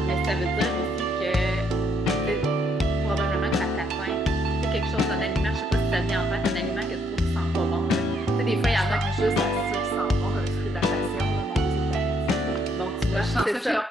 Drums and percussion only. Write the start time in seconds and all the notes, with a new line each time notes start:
0.24 ride
0.61 snare, ride
0.98 ride
1.34 kick, ride
1.71 ride
2.07 snare, ride
2.44 ride
2.80 kick, ride
3.17 ride
3.54 snare, ride
3.90 ride
4.26 kick, ride
4.63 ride
4.99 snare, ride
5.36 kick, ride
5.72 kick, ride
6.09 ride
6.45 snare, ride
6.82 ride
7.18 kick, ride
7.55 ride
7.91 snare, ride
8.28 ride
8.64 kick, ride
9.01 ride
9.37 snare, ride
9.74 ride
10.10 kick, ride
10.47 ride
10.83 snare, ride
11.20 ride
11.56 kick, ride
11.93 ride
12.29 snare, ride
12.66 ride
13.02 kick, ride
13.39 ride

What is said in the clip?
Mais ça veut dire aussi que, probablement que ça t'atteint. Tu sais, quelque chose, un aliment, je sais pas si ça te vient en tête, un aliment que tu trouves qui sent pas bon, là. Tu sais, des fois, il y en Je a. pense juste à ceux qui sentent bon, comme un fruit de la passion. Là. Mon Dieu, c'est le paradis. Là. Bon, tu vois, je sens ça, c'est je ça.